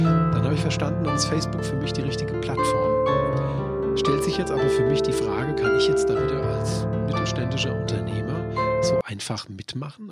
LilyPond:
<<
  \new Staff \with { instrumentName = "Harp" } { \time 6/8 \key d \minor \tempo 4. = 40 <a' e'' f'' a'' e''' f'''>4 <d'' a'' d'''>4. <c'' c'''>8 | <cis'' a'' cis'''>4 <d'' d'''>8 <a' e'' a''>4 <f'' f'''>8 | <e'' e'''>4 <d'' a'' d'''>4. <c'' c'''>8 | }
  \new Staff \with { instrumentName = "Harp" } { \time 6/8 \key d \minor <d, a>16 a,16 f16 a16 d'16 f'16 a'16 f'16 a'16 f'16 d'16 a16 | cis,16 cis16 g16 a16 e'16 g'16 e'16 a16 e'16 g'16 e'16 a16 | d,16 a,16 f16 a16 f'16 a16 a'16 f'16 a'16 f'16 a16 f16 | }
>>